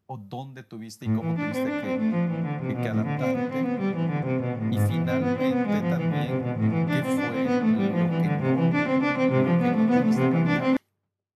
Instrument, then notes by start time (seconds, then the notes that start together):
cello
1.06 A2
1.23 E3
1.39 D4
1.54 C4
1.69 D4
1.86 C4
1.99 A3
2.14 F3
2.30 E3
2.45 D3
2.62 C3
2.76 B2
2.91 A2
3.07 D3
3.20 C4
3.36 B3
3.52 C4
3.66 B3
3.80 G3
3.96 E3
4.10 D3
4.26 C3
4.42 B2
4.59 A2
4.74 G#2
4.91 E3
5.07 C4
5.23 B3
5.38 C4
5.53 B3
5.67 G#3
5.82 F3
5.98 E3
6.13 D3
6.28 C3
6.43 B2
6.58 A2
6.74 E3
6.90 D4
7.04 C4
7.19 D4
7.34 C4
7.47 B3
7.64 A3
7.78 G3
7.93 F3
8.10 E3
8.26 D3
8.42 C3
8.59 E3
8.74 D4
8.88 C4
9.03 D4
9.18 C4
9.31 C3
9.47 F3
9.62 B3
9.76 A3
9.90 B3
10.04 A3
10.17 C3
10.34 E3
10.48 D4
10.62 C4